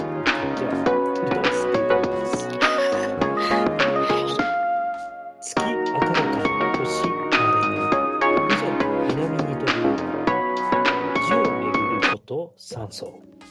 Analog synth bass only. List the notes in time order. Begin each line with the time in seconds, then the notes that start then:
0.00 D#2
0.43 C#2
0.57 F1
0.72 F#1
0.86 B1
1.31 C#2
1.45 B1
1.74 B1
2.04 C#2
2.33 B1
2.92 G#1
3.21 C#2
3.67 D#2
3.80 C#2
4.10 C#2
5.57 D#2
6.02 D#2
6.16 C#2
6.45 C#2
6.74 D#2
7.04 A#1
7.63 G#1
7.92 C#2
8.37 D#2
8.51 C#2
8.80 C#2
9.09 C#2
9.39 D#2
9.84 C#2
9.98 F1
10.13 F#1
10.27 B1
10.72 B1
10.86 A#1
11.16 A#1
11.45 B1
11.75 A#1